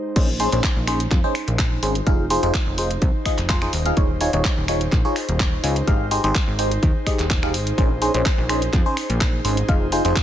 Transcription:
Already playing: analog synth pad G#3 D#4 C5, fm electric piano D#4 G4 G#4 C5
0.16 analog synth bass A#1, fm electric piano C#4 D#4 G#4 C5, kick, closed hi-hat, crash
0.40 fm electric piano C#4 D#4 G#4 C5, open hi-hat
0.52 analog synth bass A#1, fm electric piano C#4 D#4 G#4 C5, closed hi-hat
0.64 kick, clap, closed hi-hat
0.76 analog synth bass A#1
0.87 fm electric piano C#4 D#4 G#4 C5, finger snap, open hi-hat
1.00 closed hi-hat
1.11 analog synth bass F2, kick, clap, closed hi-hat
1.24 fm electric piano C#4 D#4 G#4 C5
1.35 finger snap, open hi-hat
1.48 analog synth bass A#1, closed hi-hat
1.59 kick, clap, closed hi-hat
1.83 analog synth bass G#1, fm electric piano C#4 D#4 G#4 C5, open hi-hat
1.95 closed hi-hat
2.06 analog synth bass F1, fm electric piano D#4 F4 G#4 F5, kick, closed hi-hat
2.30 fm electric piano D#4 F4 G#4 C5, open hi-hat
2.43 analog synth bass F1, fm electric piano D#4 F4 G#4 C5, closed hi-hat
2.54 kick, clap, closed hi-hat
2.67 analog synth bass F1
2.78 fm electric piano D#4 F4 G#4 C5, analog synth pad G#4, open hi-hat
2.91 closed hi-hat
3.02 analog synth bass C2, kick, closed hi-hat
3.26 fm electric piano D#4 F4 G#4 D#5, finger snap, kick, open hi-hat
3.38 analog synth bass F1, clap, closed hi-hat
3.49 fm electric piano D#4 F4 G#4 C5, kick, clap, closed hi-hat
3.62 fm electric piano D#4 F4 G#4 C5, finger snap
3.73 analog synth bass D#1, open hi-hat
3.86 fm electric piano D#4 F4 G#4 F5, closed hi-hat
3.97 analog synth bass D#1, fm electric piano D#4 F4 G#4 C#5, kick, closed hi-hat
4.21 fm electric piano D#4 F4 G#4 C#5, open hi-hat
4.33 analog synth bass D#1, fm electric piano D#4 F4 G#4 C#5, closed hi-hat
4.44 kick, clap, closed hi-hat
4.57 analog synth bass D#1
4.68 fm electric piano D#4 F4 G#4 C#5, finger snap, open hi-hat
4.81 closed hi-hat
4.92 analog synth bass A#1, kick, clap, closed hi-hat
5.05 fm electric piano D#4 F4 G#4 C#5
5.16 finger snap, open hi-hat
5.29 analog synth bass D#1, closed hi-hat
5.40 kick, clap, closed hi-hat
5.64 analog synth bass C#2, fm electric piano D#4 F4 G#4 C#5, open hi-hat
5.76 closed hi-hat
5.87 analog synth bass G#1, fm electric piano D#4 G4 G#4 F5, kick, closed hi-hat
6.11 fm electric piano D#4 G4 G#4 C5, open hi-hat
6.24 analog synth bass G#1, fm electric piano D#4 G4 G#4 C5, closed hi-hat
6.35 kick, clap, closed hi-hat
6.48 analog synth bass G#1
6.59 fm electric piano D#4 G4 G#4 C5, open hi-hat
6.71 closed hi-hat
6.83 analog synth bass D#2, kick, closed hi-hat
7.06 fm electric piano D#4 G4 G#4 D#5, finger snap, kick, open hi-hat
7.19 analog synth bass D#1, clap, closed hi-hat
7.30 kick, clap, closed hi-hat
7.43 fm electric piano D#4 G4 G#4 F5, finger snap
7.54 analog synth bass G#1, open hi-hat
7.67 closed hi-hat
7.78 analog synth bass A#1, fm electric piano C#4 D#4 G#4 C5, kick, closed hi-hat
8.02 fm electric piano C#4 D#4 G#4 C5, open hi-hat
8.14 analog synth bass A#1, fm electric piano C#4 D#4 G#4 C5, closed hi-hat
8.26 kick, clap, closed hi-hat
8.38 analog synth bass A#1
8.49 fm electric piano C#4 D#4 G#4 C5, finger snap, open hi-hat
8.62 closed hi-hat
8.73 analog synth bass F2, kick, clap, closed hi-hat
8.86 fm electric piano C#4 D#4 G#4 C5
8.97 finger snap, open hi-hat
9.10 analog synth bass A#1, closed hi-hat
9.21 kick, clap, closed hi-hat
9.45 analog synth bass G#1, fm electric piano C#4 D#4 G#4 C5, open hi-hat
9.57 closed hi-hat
9.69 analog synth bass F1, fm electric piano D#4 F4 G#4 F5, kick, closed hi-hat
9.92 fm electric piano D#4 F4 G#4 C5, open hi-hat
10.05 analog synth bass F1, fm electric piano D#4 F4 G#4 C5, closed hi-hat
10.16 kick, clap, closed hi-hat

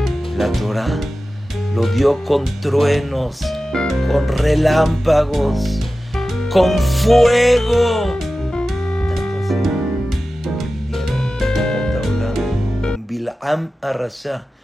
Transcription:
0.06 upright bass D#2, alto saxophone F4, ride
0.22 snare
0.38 grand piano G3 C4 F4 A#4 D5, snare
0.53 upright bass A#2, snare, hi-hat pedal, ride
0.86 grand piano D#3 G#3 D4 G4 A#4, kick
1.02 upright bass G#2, ride
1.50 upright bass G2, alto saxophone G#4, hi-hat pedal, ride
1.82 alto saxophone A#4, snare, ride
1.98 upright bass F2, alto saxophone G4, ride
2.45 upright bass G2, hi-hat pedal, ride
2.78 grand piano A#3 D#4 G#4 D5 F5, snare
2.93 upright bass D#2, ride
3.25 muted upright bass stroke
3.41 upright bass D2, alto saxophone D#5, hi-hat pedal, ride
3.73 grand piano G3 C4 F4 A#4 D5, alto saxophone F5
3.89 upright bass C2, alto saxophone C5, ride
4.37 upright bass A#1, hi-hat pedal, ride
4.54 snare
4.69 grand piano G3 C4 F4 A#4 D5, snare
4.84 upright bass G1, ride
5.33 upright bass G#1, hi-hat pedal, ride
5.65 ride
5.80 upright bass A#1, snare, ride
6.14 alto saxophone G4, kick, ride
6.28 upright bass G1, alto saxophone A#4, hi-hat pedal, ride
6.61 grand piano F3 A#3 D#4 G#4 C5, alto saxophone D#5, kick
6.77 upright bass C2, alto saxophone D5, ride
7.10 alto saxophone D#5
7.24 upright bass A#1, alto saxophone C5, hi-hat pedal, ride
7.56 alto saxophone A4, ride
7.72 upright bass F2, alto saxophone A#4, ride
8.04 alto saxophone G4, kick
8.20 upright bass D#2, alto saxophone D#4, hi-hat pedal, ride
8.37 upright bass C2
8.52 upright bass A#1, alto saxophone F4
8.68 upright bass F2, alto saxophone G4, ride
9.01 kick
9.16 upright bass G2, hi-hat pedal, ride
9.49 grand piano G3 C4 F4 A#4 D5
9.64 upright bass F2, grand piano D#3 G#3 D4 G4 A#4, ride
9.80 upright bass D#2
9.97 upright bass A#1
10.12 upright bass D#2, hi-hat pedal, ride
10.44 grand piano F3 A#3 D#4 G#4 C5, ride
10.60 upright bass D2, ride
10.92 alto saxophone A#4, snare
11.07 upright bass C2, alto saxophone B4, hi-hat pedal, ride
11.24 upright bass A#1
11.40 upright bass G#1, alto saxophone C5, snare, ride
11.55 upright bass A#1, grand piano D3 G#3 G4 C5 D#5, snare, ride
11.88 kick
12.03 upright bass G1, alto saxophone A#4, hi-hat pedal, ride
12.35 grand piano G3 C4 F4 A#4 D5, alto saxophone G#4, ride
12.52 upright bass G#1
12.83 alto saxophone A#4

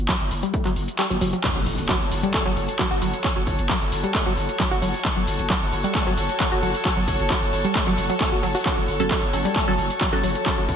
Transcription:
0.09 synth arpeggio sound F#3, kick, clap, closed hi-hat
0.20 808-style bass F#1, closed hi-hat
0.31 808-style bass F#1, open hi-hat
0.43 synth arpeggio sound G3, closed hi-hat
0.54 synth arpeggio sound A3, kick, closed hi-hat
0.65 808-style bass F#1, synth arpeggio sound F#3, clap, closed hi-hat
0.76 808-style bass F#1, open hi-hat
0.88 closed hi-hat
0.99 synth arpeggio sound G3, clap, closed hi-hat
1.10 808-style bass F#1, synth arpeggio sound F#3, closed hi-hat
1.21 808-style bass F#1, synth arpeggio sound F#3, open hi-hat
1.33 synth arpeggio sound F#3, closed hi-hat
1.44 synth arpeggio sound F#3, string section F#4, kick, clap, closed hi-hat, crash, impact
1.56 808-style bass F#1, synth arpeggio sound F#3, string section A4
1.66 808-style bass F#1, open hi-hat
1.78 808-style bass F#1, closed hi-hat
1.84 string section C#5 A5
1.89 synth arpeggio sound F#3, kick, clap, closed hi-hat
2.01 808-style bass F#1
2.12 808-style bass F#1, open hi-hat
2.23 synth arpeggio sound G3, closed hi-hat
2.34 synth arpeggio sound A3, kick, clap, closed hi-hat
2.46 808-style bass F#1, synth arpeggio sound F#3
2.57 808-style bass F#1, open hi-hat
2.68 closed hi-hat
2.79 synth arpeggio sound F#3, kick, clap, closed hi-hat
2.91 808-style bass F#1, synth arpeggio sound F#4
3.02 808-style bass F#1, synth arpeggio sound F#3, open hi-hat
3.13 closed hi-hat
3.24 synth arpeggio sound F#3, kick, clap, closed hi-hat
3.36 808-style bass F#1, synth arpeggio sound F#3
3.47 808-style bass F#1, kick, open hi-hat
3.59 808-style bass F#1, closed hi-hat
3.69 synth arpeggio sound F#3, kick, clap, closed hi-hat
3.81 808-style bass F#1
3.92 808-style bass F#1, open hi-hat
4.04 synth arpeggio sound G3, closed hi-hat
4.14 synth arpeggio sound A3, kick, clap, closed hi-hat
4.26 808-style bass F#1, synth arpeggio sound F#3
4.37 808-style bass F#1, open hi-hat
4.49 closed hi-hat
4.60 synth arpeggio sound F#3, kick, clap, closed hi-hat
4.71 808-style bass F#1, synth arpeggio sound F#4
4.82 808-style bass F#1, synth arpeggio sound F#3, open hi-hat
4.94 open hi-hat
5.05 synth arpeggio sound F#3, kick, clap, closed hi-hat
5.16 808-style bass F#1, synth arpeggio sound F#3
5.27 808-style bass F#1, open hi-hat
5.39 808-style bass F#1, closed hi-hat
5.50 synth arpeggio sound F#3, kick, clap, closed hi-hat
5.62 808-style bass F#1
5.72 808-style bass F#1, open hi-hat
5.84 synth arpeggio sound G3, closed hi-hat
5.95 synth arpeggio sound A3, kick, clap, closed hi-hat
6.07 808-style bass F#1, synth arpeggio sound F#3
6.18 808-style bass F#1, open hi-hat
6.29 closed hi-hat
6.40 synth arpeggio sound F#3, kick, clap, closed hi-hat
6.52 808-style bass F#1, synth arpeggio sound F#4
6.63 808-style bass F#1, synth arpeggio sound F#3, open hi-hat
6.74 closed hi-hat
6.85 synth arpeggio sound F#3, kick, clap, closed hi-hat
6.97 808-style bass F#1, synth arpeggio sound F#3
7.08 808-style bass F#1, kick, open hi-hat
7.20 808-style bass F#1, closed hi-hat
7.30 synth arpeggio sound F#3, kick, clap, closed hi-hat
7.42 808-style bass F#1
7.53 808-style bass F#1, open hi-hat
7.64 synth arpeggio sound G3, closed hi-hat
7.75 synth arpeggio sound A3, kick, clap, closed hi-hat
7.87 808-style bass F#1, synth arpeggio sound F#3
7.98 808-style bass F#1, open hi-hat
8.10 synth arpeggio sound F#3, closed hi-hat
8.21 synth arpeggio sound A3, kick, clap, closed hi-hat
8.32 808-style bass F#1, synth arpeggio sound F#4
8.43 808-style bass F#1, synth arpeggio sound F#3, open hi-hat
8.55 synth arpeggio sound F#4, open hi-hat
8.66 synth stab F#3 C#4 A4, synth arpeggio sound F#3, kick, clap
8.77 808-style bass F#1, synth arpeggio sound F#3
8.88 808-style bass F#1, open hi-hat
9.00 808-style bass F#1, synth stab F#3 C#4 A4, closed hi-hat
9.11 synth arpeggio sound F#3, kick, clap, closed hi-hat
9.23 808-style bass F#1
9.33 808-style bass F#1, synth stab F#3 C#4 A4, open hi-hat
9.45 synth arpeggio sound G3, closed hi-hat
9.56 synth arpeggio sound A3, kick, clap, closed hi-hat
9.68 808-style bass F#1, synth arpeggio sound F#3, synth stab F#3 C#4 A4
9.78 808-style bass F#1, open hi-hat
9.90 closed hi-hat
10.01 synth arpeggio sound F#3, kick, clap, closed hi-hat
10.13 808-style bass F#1, synth stab F#3 C#4 A4, synth arpeggio sound F#4
10.24 808-style bass F#1, synth arpeggio sound F#3, open hi-hat
10.35 closed hi-hat
10.46 synth stab F#3 C#4 A4, synth arpeggio sound F#3, kick, clap, closed hi-hat
10.58 808-style bass F#1, synth arpeggio sound F#3
10.69 808-style bass F#1, kick, open hi-hat

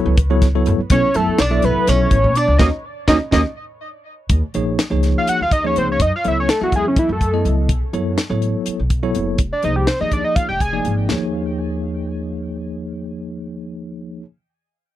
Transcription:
Already playing: tine electric piano F#3 B3 E4 A4 C#5, hollow-body jazz guitar B3, analog synth lead B4
0.06 upright bass C#2
0.17 kick, closed hi-hat
0.30 tine electric piano F#3 B3 E4 A4 C#5
0.42 kick, snare, closed hi-hat
0.55 tine electric piano F#3 B3 E4 A4 C#5
0.66 upright bass F#2, closed hi-hat
0.79 muted upright bass stroke
0.90 upright bass B1, tine electric piano F#3 B3 E4 A4 C#5, hollow-body jazz guitar C#4, analog synth lead C#5, kick, closed hi-hat
1.14 upright bass F#2, tine electric piano F#3 B3 E4 A4 E5, hollow-body jazz guitar A3, analog synth lead A4, closed hi-hat
1.28 muted upright bass stroke
1.38 upright bass B1, hollow-body jazz guitar D4, analog synth lead D5, snare, closed hi-hat
1.51 tine electric piano F#3 B3 E4 A4 E5
1.62 upright bass B1, hollow-body jazz guitar B3, analog synth lead B4, closed hi-hat
1.76 muted upright bass stroke
1.87 upright bass B1, hollow-body jazz guitar C#4, analog synth lead C#5, snare, closed hi-hat
2.11 upright bass A1, kick, closed hi-hat
2.24 upright bass B2
2.35 hollow-body jazz guitar D4, analog synth lead D5, closed hi-hat
2.48 upright bass C#2
2.58 upright bass D#2, hollow-body jazz guitar A#3 C#4 D#4, tine electric piano C#4 D#4 F#4, analog synth lead D#5, kick, snare
3.08 upright bass D#2, hollow-body jazz guitar A#3 C#4 D#4, tine electric piano C#4 D#4 F#4, analog synth lead D#5, kick, snare
3.31 upright bass D#2, hollow-body jazz guitar A#3 C#4 D#4, tine electric piano C#4 D#4 F#4, analog synth lead D#5, kick, snare
4.29 upright bass D#2, kick, closed hi-hat
4.54 upright bass A#1, tine electric piano F3 A#3 D#4 G#4 C#5, closed hi-hat
4.79 snare, closed hi-hat
4.90 upright bass C#2, tine electric piano F3 A#3 D#4 G#4 C#5
5.03 snare, closed hi-hat
5.18 analog synth lead F5
5.27 analog synth lead F#5, muted upright bass stroke, closed hi-hat
5.41 upright bass D#2, analog synth lead F5
5.51 analog synth lead D#5, kick, closed hi-hat
5.64 tine electric piano F3 A#3 D#4 G#4 C#5, analog synth lead C#5
5.76 upright bass C#2, analog synth lead C5, closed hi-hat
5.92 analog synth lead C#5
6.00 upright bass F#2, analog synth lead D#5, kick, closed hi-hat
6.16 analog synth lead F5
6.24 upright bass C#2, tine electric piano F#3 B3 E4 A4 C#5, analog synth lead E5, closed hi-hat
6.40 analog synth lead C#5
6.49 analog synth lead A4, snare, closed hi-hat
6.61 upright bass E2, tine electric piano F#3 B3 E4 A4 E5, analog synth lead F#4
6.72 analog synth lead G#4, kick, closed hi-hat
6.88 analog synth lead C#4
6.96 analog synth lead E4, muted upright bass stroke, kick, closed hi-hat
7.09 upright bass F#2, analog synth lead A4
7.21 kick, closed hi-hat
7.33 tine electric piano F#3 B3 E4 A4 D#5
7.45 upright bass C#2, closed hi-hat
7.69 upright bass B1, kick, closed hi-hat
7.93 upright bass F#2, tine electric piano F#3 B3 E4 A4 C#5, closed hi-hat
8.18 snare, closed hi-hat
8.30 upright bass A1, tine electric piano F#3 B3 E4 A4 C#5
8.42 closed hi-hat
8.66 muted upright bass stroke, closed hi-hat
8.80 upright bass B1
8.90 kick, closed hi-hat
9.03 tine electric piano F#3 B3 E4 A4 C#5
9.15 upright bass F#1, closed hi-hat
9.38 upright bass F1, kick, closed hi-hat
9.53 analog synth lead D5
9.63 upright bass C2, tine electric piano F3 A#3 D#4 G#4 C5, analog synth lead D#5, closed hi-hat
9.76 analog synth lead G4
9.87 analog synth lead C5, snare, closed hi-hat
10.00 upright bass D#2, tine electric piano F3 A#3 D#4 G#4 D5, analog synth lead D#5
10.11 analog synth lead D5, kick, closed hi-hat
10.25 analog synth lead D#5
10.36 analog synth lead F5, muted upright bass stroke, kick, closed hi-hat
10.49 upright bass F1, analog synth lead G5
10.60 analog synth lead G#5, kick, closed hi-hat
10.73 tine electric piano F3 A#3 D#4 G#4 D5
10.85 upright bass G#1, closed hi-hat
11.08 upright bass D#2, tine electric piano F3 A#3 D#4 G#4 C#5, snare

